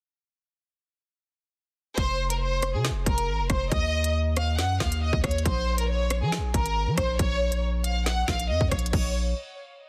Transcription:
1.97 F1 C5, kick, closed hi-hat
2.30 A#4, closed hi-hat
2.41 C5
2.62 cross-stick, closed hi-hat
2.74 C3 G#4
2.85 snare, closed hi-hat
2.90 F1
3.06 F1 A#4, kick, closed hi-hat
3.18 closed hi-hat
3.28 G#1
3.39 F1
3.50 F1 C5, kick, cross-stick, closed hi-hat
3.72 D#2 D#5, kick, closed hi-hat
4.04 closed hi-hat
4.37 F5, cross-stick, closed hi-hat
4.58 F#2 F#5, snare, closed hi-hat
4.80 D#2 F5, kick, snare
4.92 closed hi-hat
5.02 D#5
5.13 D#2, kick
5.24 D#2 C#5, kick, cross-stick, closed hi-hat
5.31 closed hi-hat
5.38 closed hi-hat
5.46 A#1 C5, kick, closed hi-hat
5.78 A#4, closed hi-hat
5.89 C#5
6.10 cross-stick, closed hi-hat
6.22 F3 G#4
6.32 snare, closed hi-hat
6.38 A#1
6.54 G#1 A#4, kick, closed hi-hat
6.66 closed hi-hat
6.87 F3
6.97 A#1 C5, kick, cross-stick, closed hi-hat
7.19 A#1 C#5, kick, closed hi-hat
7.52 closed hi-hat
7.84 F5, closed hi-hat
8.06 F#5, snare, closed hi-hat
8.28 A#1 F5, kick, snare
8.40 closed hi-hat
8.49 F2 D#5
8.61 F2, kick
8.71 A#1 C#5, kick, cross-stick, closed hi-hat
8.79 closed hi-hat
8.86 closed hi-hat
8.93 A#1 C#5, kick, crash

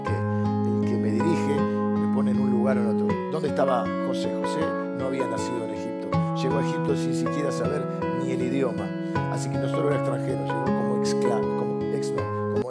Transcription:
Already playing: G#3 C#4 E4 G#4
0.07 G#2 C5
0.44 C4 G#4
0.83 D#4
1.20 G#4 B4
1.58 G#3 C5
1.96 D#4 G#4
2.34 G#4
2.72 D#4
3.09 F#3 B4
3.48 C#4
3.68 C#5
3.85 E4 C#5
4.24 A4
4.44 B4
4.61 C#4 C#5
4.99 E4
5.20 B4
5.38 A4
5.76 E4
6.13 E3 C#5
6.50 B3 B4
6.88 E4
7.26 B4 C#5
7.64 F#3 E5
8.02 E4 B4
8.40 B4
8.78 E4
9.16 C#3 B4
9.54 C#4
9.74 C#5
9.91 E4 C#5
10.29 G#4
10.50 B4
10.66 G#3 C#5
11.05 E4
11.25 B4
11.43 G#4
11.81 E4
12.18 G#2 C5
12.56 C4 G#4

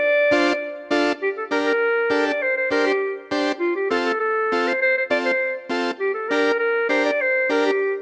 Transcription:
Already playing: D5
0.31 D4 F4 C5
0.91 D4 F4 A4
1.23 G4
1.38 A4
1.51 D4 G4 A#4
1.67 A#4
2.10 D4 G4 A4
2.27 D5
2.42 C5
2.57 C5
2.71 D4 G4 A#4 C5
2.87 G4
3.31 D4 G4 C5
3.59 F4
3.76 G4
3.90 C4 F4 A4
4.06 A4
4.20 A4
4.52 C4 F4 A4
4.68 C5
4.82 C5
4.98 C5
5.10 C4 F4 A4 D5
5.26 C5
5.69 C4 F4 A4
6.00 G4
6.14 A4
6.29 D4 G4 A#4
6.59 A#4
6.89 D4 G4 A#4 C5
7.05 D5
7.21 C5
7.49 D4 G4 A#4
7.66 G4

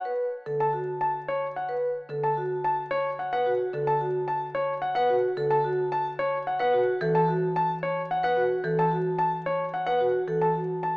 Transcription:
0.05 B4
0.46 D3 A4
0.60 A5
0.73 F#4
1.01 A5
1.28 C#5
1.56 F#5
1.69 B4
2.09 D3 A4
2.24 A5
2.37 F#4
2.64 A5
2.91 C#5
3.19 F#5
3.33 B4 F#5
3.46 F#4
3.74 D3 A4
3.87 A5
4.01 F#4
4.28 A5
4.55 C#5
4.82 F#5
4.95 B4 F#5
5.10 F#4
5.37 D3 A4
5.51 A5
5.64 F#4
5.92 A5
6.19 C#5
6.47 F#5
6.59 B4 F#5
6.73 F#4
7.01 E3 A4
7.15 A5
7.28 F#4
7.56 A5
7.83 C#5
8.11 F#5
8.23 B4 F#5
8.37 F#4
8.64 E3 A4
8.79 A5
8.92 F#4
9.19 A5
9.46 C#5
9.74 F#5
9.87 B4 F#5
10.01 F#4
10.28 E3 A4
10.42 A5
10.56 F#4
10.83 A5

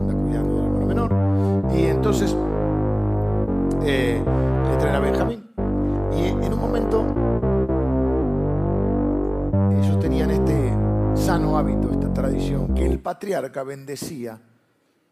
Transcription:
Already playing: G1
1.10 G2
1.63 C2
2.16 G#1
3.47 F#1
4.26 C2
5.58 G1
7.16 A#1
7.42 C2
7.68 C2
8.21 G1
9.53 G2
10.05 C2
10.58 G#1
11.89 F#1
12.68 C2

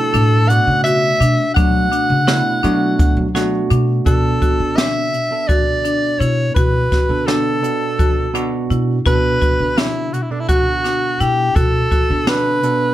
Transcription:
Already playing: B2 A3 D4 F#4 A4
0.14 A2 D4, closed hi-hat
0.48 B2 A3 F#4 D5 F#5, closed hi-hat
0.67 C#3
0.84 F#4 E5, closed hi-hat
1.20 B2 D4, closed hi-hat
1.54 B2 F#3 A3 D4 F#4 F#5, kick, closed hi-hat
1.92 D4, closed hi-hat
2.10 C#3
2.27 B2 A3 D4 E4, snare, closed hi-hat
2.63 B2 F#3 A3 D4 F#4, closed hi-hat
2.99 kick, closed hi-hat
3.17 F#3
3.34 B2 A3 D4 F#4, snare, closed hi-hat
3.70 B2 D4, closed hi-hat
4.06 B2 B3 D4 F#4 A4, kick, closed hi-hat
4.42 F#4, kick, closed hi-hat
4.59 D3
4.76 D4 E5, snare, closed hi-hat
5.13 B2, closed hi-hat
5.31 B2 B3 D4 A4
5.47 F#4 D5, kick, closed hi-hat
5.67 D3
5.85 D4, closed hi-hat
6.19 B2 E4 C#5, closed hi-hat
6.54 B2 F#4 B4, kick, closed hi-hat
6.92 F#4, kick, snare, closed hi-hat
7.09 B2 D3 B3 D4 A4
7.26 B2 B3 D4 A4, snare, closed hi-hat
7.62 B2 B3 D4 A4, closed hi-hat
7.99 F#4, kick, closed hi-hat
8.17 D3
8.34 B2 B3 D4 F#4, closed hi-hat
8.70 B2 E4, closed hi-hat
9.06 B2 B3 D4 F#4 A4 B4, kick, closed hi-hat
9.42 F#4, kick, closed hi-hat
9.60 D3
9.78 D4 E4, snare, closed hi-hat
10.13 B2 F#4, closed hi-hat
10.22 E4
10.31 B2 B3 D4 A4
10.40 E4
10.49 F#4, kick, closed hi-hat
10.67 D3
10.84 D4, snare, closed hi-hat
11.20 B2 E4 G4, closed hi-hat
11.56 B2 F#4 A4, kick, closed hi-hat
11.91 F#4, kick, closed hi-hat
12.09 B2 D3 B3 D4 A4
12.27 B2 B3 D4 A4 B4, snare, closed hi-hat
12.63 B2 B3 D4 A4, closed hi-hat

